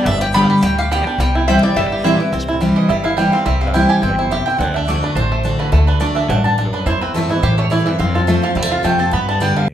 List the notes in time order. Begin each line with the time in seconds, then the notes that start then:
Already playing: G3 G4
0.06 G1 G2 D4 E5
0.21 G4 G5
0.34 D3 G3 B3 D4 G4 D5 G5 B5
0.50 G4
0.63 D2 A2 G3 G5
0.79 G4 F5
0.91 B2 G3 B3 G4 D5 G5
1.07 D4
1.18 C2 C3 G3 G5
1.35 E4
1.47 E3 G3 C4 E4 C5 E5 G5
1.63 C4 E4 D5
1.76 G1 G2 G3 E5
1.92 G4
2.04 E3 G3 C4 E4 C5 E5 G5
2.20 E3 C4 E4
2.33 C2 C3 C4
2.48 E4
2.61 E3 G3 C4 E4
2.76 E3 D#5
2.89 G1 G2 G3 E5
3.04 E4 F5
3.17 E3 G3 C4 E4 G5
3.32 C4 E4 F5
3.45 C2 C3 G3 E5
3.61 C4 F5
3.74 E3 G3 C4 E4 G5
3.89 G4 G#5
4.02 G1 B2 C4 G5
4.18 E4 C5
4.31 C3 G4 E5
4.46 C4 G5
4.58 D2 D3 D4 F#5
4.74 D4 E5
4.88 D3 A3 D4 F#4 D5
5.03 D4 B4
5.15 A1 A2 D4 C5
5.32 A3
5.43 D3 A3 D4 F#4
5.59 D3 B4
5.72 D2 D3 A3 A4
5.87 D4 B4
6.00 D3 A3 D4 F#4 D5
6.15 D4 E5
6.29 A1 G2 D4 F#5
6.44 D4 A5
6.58 F#2 D4
6.73 D4 B4
6.86 E2 E4 C5
7.01 C4 B4
7.14 E3 A3 C4 E4 A4
7.29 C4 E4 B4
7.43 A2 E3 G4 C5
7.58 A3 C#5
7.70 E3 A3 C4 E4 D5
7.86 E3 C4 E4 E5
7.99 F2 C4 F5
8.14 F4 A4
8.27 F3 A3 C4 F4 C5
8.42 F3 C4 F4 F5
8.55 E2 C3 G3 E5
8.62 A3
8.72 F4 F5
8.83 F2 F3 A3 C4 F4 G5
8.98 C4 F4 A5
9.11 G2 B3 B5
9.29 D4 A5
9.40 D3 G3 B3 G4 G5
9.56 D3 F5